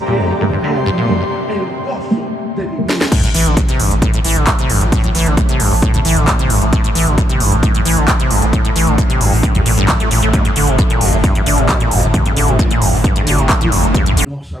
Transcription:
Already playing: synth drone C3, synth stab D3 G3 A#3, analog synth pad G4 D5 A#5
0.08 acid bass A#2
0.19 acid bass F2
0.30 acid bass G2
0.41 acid bass G2, synth stab D3 G3 A#3
0.46 analog synth pad C6
0.53 acid bass G2
0.64 acid bass D3
0.75 acid bass C3
0.86 acid bass G2
0.98 acid bass A#2
1.09 acid bass F2, synth stab D3 G3 A#3
1.20 acid bass G2
2.11 synth stab D3 G3 A#3
2.78 synth stab D3 G3 A#3
2.89 snare
3.01 snare
3.12 synth drone A2, acid bass A2, kick, closed hi-hat, crash
3.23 acid bass A2, closed hi-hat
3.34 sub bass A1, acid bass E3, open hi-hat
3.46 sub bass A1, acid bass D3, closed hi-hat
3.57 acid bass A2, kick, closed hi-hat
3.68 acid bass C3, closed hi-hat
3.79 sub bass A1, acid bass G2, open hi-hat
3.91 sub bass A1, acid bass A2, closed hi-hat
4.02 acid bass A2, kick, closed hi-hat
4.14 acid bass A2, closed hi-hat
4.24 sub bass A1, acid bass E3, open hi-hat
4.36 sub bass A1, acid bass D3, closed hi-hat
4.47 acid bass A2, kick, clap, closed hi-hat
4.59 acid bass C3, closed hi-hat
4.70 sub bass A1, acid bass G2, open hi-hat
4.81 sub bass A1, acid bass A2, closed hi-hat
4.92 acid bass A2, kick, closed hi-hat
5.04 acid bass A2, closed hi-hat
5.15 sub bass A1, acid bass E3, open hi-hat
5.26 sub bass A1, acid bass D3, closed hi-hat
5.37 acid bass A2, kick, closed hi-hat
5.49 acid bass C3, closed hi-hat
5.60 sub bass A1, acid bass G2, open hi-hat
5.71 sub bass A1, acid bass A2, open hi-hat
5.82 acid bass A2, kick, closed hi-hat
5.94 acid bass A2, closed hi-hat
6.05 sub bass A1, acid bass E3, open hi-hat
6.16 sub bass A1, acid bass D3, closed hi-hat
6.27 acid bass A2, kick, clap, closed hi-hat
6.39 acid bass C3, closed hi-hat
6.50 sub bass A1, acid bass G2, open hi-hat
6.62 sub bass A1, acid bass A2, closed hi-hat
6.73 acid bass A2, kick, closed hi-hat
6.84 acid bass A2, closed hi-hat
6.95 sub bass A1, acid bass E3, open hi-hat
7.07 sub bass A1, acid bass D3, closed hi-hat
7.18 acid bass A2, kick, closed hi-hat
7.29 acid bass C3, closed hi-hat
7.40 sub bass A1, acid bass G2, open hi-hat
7.52 sub bass A1, acid bass A2, closed hi-hat
7.63 acid bass A2, kick, closed hi-hat
7.74 acid bass A2, closed hi-hat
7.85 sub bass A1, acid bass E3, open hi-hat
7.97 sub bass A1, acid bass D3, closed hi-hat
8.08 acid bass A2, kick, clap, closed hi-hat
8.20 acid bass C3, closed hi-hat
8.30 sub bass A1, acid bass G2, open hi-hat
8.42 sub bass A1, acid bass A2, closed hi-hat
8.53 acid bass A2, kick, closed hi-hat
8.65 acid bass A2, closed hi-hat
8.75 sub bass A1, acid bass E3, open hi-hat
8.87 sub bass A1, acid bass D3, closed hi-hat
8.98 acid bass A2, kick, closed hi-hat
9.10 acid bass C3, closed hi-hat
9.21 sub bass A1, acid bass G2, open hi-hat
9.32 sub bass A1, acid bass A2, open hi-hat
9.43 acid bass A2, kick, closed hi-hat
9.55 acid bass A2, closed hi-hat
9.66 sub bass A1, acid bass A#2, open hi-hat
9.77 sub bass A1, acid bass G2, closed hi-hat
9.88 acid bass G2, kick, clap, closed hi-hat
10.00 acid bass A3, closed hi-hat
10.11 sub bass A1, acid bass A#2, open hi-hat
10.22 sub bass A1, acid bass A3, closed hi-hat
10.33 acid bass G2, kick, closed hi-hat
10.45 acid bass G2, closed hi-hat
10.56 sub bass G1, acid bass D3, open hi-hat
10.67 sub bass G1, acid bass C3, closed hi-hat
10.78 acid bass G2, kick, closed hi-hat
10.90 acid bass A#2, closed hi-hat
11.01 sub bass G1, acid bass F2, open hi-hat
11.13 sub bass G1, acid bass G2, closed hi-hat
11.24 acid bass G2, kick, closed hi-hat
11.35 acid bass G2, closed hi-hat
11.46 sub bass G1, acid bass D3, open hi-hat
11.58 sub bass G1, acid bass C3, closed hi-hat
11.69 acid bass G2, kick, clap, closed hi-hat
11.80 acid bass A#2, closed hi-hat
11.91 sub bass G1, acid bass F2, open hi-hat
12.03 sub bass G1, acid bass G2, closed hi-hat
12.14 acid bass G2, kick, closed hi-hat
12.26 acid bass G2, closed hi-hat
12.37 sub bass G1, acid bass D3, open hi-hat
12.48 sub bass G1, acid bass C3, closed hi-hat
12.59 acid bass G2, kick, closed hi-hat
12.71 acid bass A#2, closed hi-hat
12.82 sub bass G1, acid bass F2, open hi-hat
12.93 sub bass G1, acid bass G2, open hi-hat
13.04 acid bass G2, kick, closed hi-hat
13.16 acid bass G2, closed hi-hat
13.27 sub bass G1, acid bass D3, open hi-hat
13.38 sub bass G1, acid bass C3, closed hi-hat
13.49 acid bass G2, kick, clap, closed hi-hat
13.61 acid bass A#2, closed hi-hat
13.72 sub bass G1, acid bass F2, open hi-hat
13.84 sub bass G1, acid bass G2, closed hi-hat
13.94 acid bass G2, kick, closed hi-hat
14.06 acid bass G2, closed hi-hat
14.17 sub bass G1, acid bass D3, open hi-hat

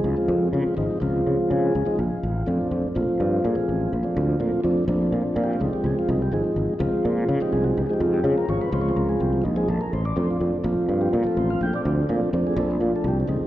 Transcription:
Already playing: tonewheel organ G#3 C4 D#4
0.04 fretless electric bass C#2, tonewheel organ F4
0.16 tonewheel organ F3 G#3 C4 F4
0.28 fretless electric bass F2
0.53 fretless electric bass C#3, tonewheel organ F3 G#3 C4 F4
0.66 muted fretless electric bass stroke
0.77 fretless electric bass G#1, tonewheel organ F3 G#3 C4 D#4
1.00 fretless electric bass C#2, tonewheel organ F3 G#3 C4 F4
1.27 fretless electric bass C#3
1.51 fretless electric bass C#3, tonewheel organ G#4
1.75 fretless electric bass C#2
1.86 tonewheel organ F3 G#3 C4 D#4, muted fretless electric bass stroke
1.99 fretless electric bass A#1, tonewheel organ F4
2.23 fretless electric bass A1
2.46 fretless electric bass F2, tonewheel organ F3 A3 C4 D4
2.71 fretless electric bass F2
2.84 muted fretless electric bass stroke
2.95 fretless electric bass A#1, tonewheel organ F3 A3 C4 F4
3.08 muted fretless electric bass stroke
3.20 fretless electric bass G2
3.45 fretless electric bass A#2, tonewheel organ G#4
3.55 tonewheel organ F3 A3 C4 F4, muted fretless electric bass stroke
3.69 fretless electric bass A1
3.93 fretless electric bass A#1, tonewheel organ F4
4.03 tonewheel organ F3 A3 C4 D4
4.17 fretless electric bass D2
4.40 fretless electric bass A#2, tonewheel organ F3 A3 C4 F4
4.52 muted fretless electric bass stroke
4.64 fretless electric bass F2, tonewheel organ F3 A3 C4 D4
4.88 fretless electric bass A#1, tonewheel organ F3 A3 C4 D4
5.12 fretless electric bass A#2
5.36 fretless electric bass A#2, tonewheel organ F4
5.44 tonewheel organ G4
5.53 tonewheel organ F4
5.60 fretless electric bass C#2, tonewheel organ F3 G#3 C4 D#4
5.73 tonewheel organ G4, muted fretless electric bass stroke
5.84 fretless electric bass C#2, tonewheel organ G#4
5.99 tonewheel organ F4
6.09 fretless electric bass C2, tonewheel organ D#4
6.22 tonewheel organ G4
6.32 fretless electric bass G#1, tonewheel organ F3 G#3 C4 D#4 G#4
6.44 tonewheel organ C4
6.56 fretless electric bass G#1
6.69 muted fretless electric bass stroke
6.79 fretless electric bass C#2, tonewheel organ F3 G#3 C4 F4
6.93 muted fretless electric bass stroke
7.05 fretless electric bass A#2
7.29 fretless electric bass C#3, tonewheel organ F4
7.41 tonewheel organ F3 G#3 C4 D#4 G4, muted fretless electric bass stroke
7.53 fretless electric bass C2, tonewheel organ G#4
7.64 tonewheel organ F#4
7.77 fretless electric bass C#2, tonewheel organ G4
7.86 tonewheel organ F3 G#3 C4 G#4
7.91 tonewheel organ D#4 G4
8.00 fretless electric bass F2, tonewheel organ F4
8.14 tonewheel organ G4
8.24 fretless electric bass C#3, tonewheel organ F3 G#3 C4 F4 G#4
8.36 tonewheel organ A#4, muted fretless electric bass stroke
8.48 fretless electric bass G#1, tonewheel organ F3 G#3 C4 F4 C#5
8.61 tonewheel organ B4
8.72 fretless electric bass C#2, tonewheel organ F3 G#3 C4 F4 C5
8.81 tonewheel organ C#5
8.89 tonewheel organ C5
8.96 fretless electric bass C#2, tonewheel organ A#4
9.09 tonewheel organ G#4
9.20 fretless electric bass C2, tonewheel organ G4
9.33 tonewheel organ C4
9.44 fretless electric bass A#1, tonewheel organ D#4
9.56 tonewheel organ F3 G#3 C4 D#4 G#4
9.68 fretless electric bass A#1, tonewheel organ A4
9.81 tonewheel organ A#4
9.93 fretless electric bass A1, tonewheel organ C5
10.05 tonewheel organ D5
10.16 fretless electric bass F2, tonewheel organ F3 A3 C4 D4 C5
10.31 tonewheel organ F4
10.40 fretless electric bass F2
10.53 muted fretless electric bass stroke
10.64 fretless electric bass A#1, tonewheel organ F3 A3 C4 F4
10.78 muted fretless electric bass stroke
10.89 fretless electric bass G2
11.01 tonewheel organ G4
11.13 fretless electric bass A#2, tonewheel organ F4
11.24 tonewheel organ F3 A3 C4 F4 A4, muted fretless electric bass stroke
11.37 fretless electric bass A1, tonewheel organ C5
11.50 tonewheel organ F5
11.61 fretless electric bass A#1, tonewheel organ G5
11.73 tonewheel organ F3 A3 C4 D4 D5
11.85 fretless electric bass D2
12.09 fretless electric bass A#2, tonewheel organ F3 A3 C4 D4
12.21 muted fretless electric bass stroke
12.33 fretless electric bass F2, tonewheel organ F3 A3 C4 D4
12.47 tonewheel organ G#4
12.56 fretless electric bass A#1, tonewheel organ F3 A3 C4 D4 A4
12.71 tonewheel organ C4
12.80 fretless electric bass A#2, tonewheel organ F4
12.96 tonewheel organ A4
13.04 fretless electric bass C2, tonewheel organ G4
13.20 tonewheel organ C4
13.28 fretless electric bass C#2, tonewheel organ F3 G#3 C4 D#4
13.41 muted fretless electric bass stroke

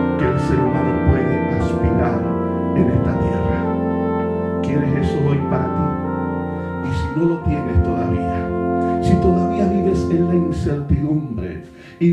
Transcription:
Already playing: tuba F2, euphonium D3, trombone C4, flugelhorn D4, trumpet section A#4
0.19 trumpet section A4
0.65 tuba F2, euphonium E3, trombone A#3, trumpet section G4
1.61 trumpet section F4
2.10 euphonium G3, flugelhorn C4, trumpet section E4
3.11 trumpet section A#4
3.64 trombone A3, trumpet section A4
4.78 trumpet section G4
5.39 euphonium D3, trombone G3, flugelhorn C4, trumpet section A4
6.03 trumpet section A#4
7.42 tuba F2, trombone A3, euphonium C4, trumpet section F4, flugelhorn F4

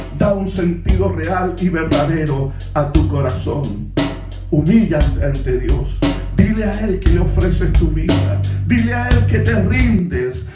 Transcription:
Already playing: upright bass F#1
0.20 closed hi-hat
0.55 closed hi-hat
0.89 upright bass F#1, kick, closed hi-hat
1.23 closed hi-hat
1.57 closed hi-hat
1.91 snare, closed hi-hat
2.26 closed hi-hat
2.60 closed hi-hat
2.94 upright bass F#1, kick, closed hi-hat
3.29 closed hi-hat
3.63 closed hi-hat
3.97 snare, closed hi-hat
4.31 closed hi-hat
4.66 closed hi-hat
5.00 upright bass F#1, kick, closed hi-hat
5.34 closed hi-hat
5.68 kick, closed hi-hat
6.02 snare, closed hi-hat
6.38 closed hi-hat
6.72 closed hi-hat
7.06 upright bass G1, kick, closed hi-hat
7.40 closed hi-hat
7.75 kick, closed hi-hat
8.08 upright bass G1, snare, closed hi-hat
8.43 closed hi-hat
8.77 closed hi-hat
9.11 upright bass G1, kick, closed hi-hat
9.45 closed hi-hat
9.80 kick, closed hi-hat

